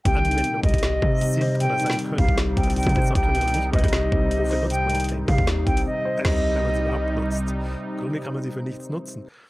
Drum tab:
CC |------------------------------------------------------------------------------------------------|------------------------------------------------------------------------------------------------|------------------------------------------------------------------------------------------------|------------------------------------------------------------------------------------------------|
HH |x-----------x---x---x---x-----------x--x--x--x--x-----------------------x-----------o-----------|x-----------x---x---x---x-----------o-----------x-----------x---x---x---x---x---x---------------|x-----------x---x---x---x-----------x--x--x--x--x-----------------------x-----------o-----------|x-----------x--x--x--x--x-----------o-----------x-----------x-----x-----------------------------|
SD |------------------------------------------------o-----------------------------------------------|------------------o-----------------------------o-----------------------------------------------|------------------------------------------------o-----------------------------------------------|------------------------------------------------o-----------------------------------------------|
FT |------------------------------------------------------------------------------------------------|------------------------------------------------------------------------------------------------|------------------------------------------------------------------------------------------------|------------------------------------------------------------------------------------------------|
BD |o-----------------------------------o-----o-----------------o-----------------------------------|------------------------------------o-----o-----------------o-----------------o-----o-----------|o-----------------------------------o-----o-----------------o-----------------------------------|------------------------------------o-----o-----------------o-----------------------------------|

CC |x-----------------------------------------------------------------------------------------------|------------------------------------------------------------------------------------------------|
HH |------------------------------------------------------------------------------------------------|------------------------------------------------------------------------------------------------|
SD |o-----------------------------------------------------------------------------------------------|------------------------------------------------------------------------------------------------|
FT |o-----------------------------------------------------------------------------------------------|------------------------------------------------------------------------------------------------|
BD |------------------------------------------------------------------------------------------------|------------------------------------------------------------------------------------------------|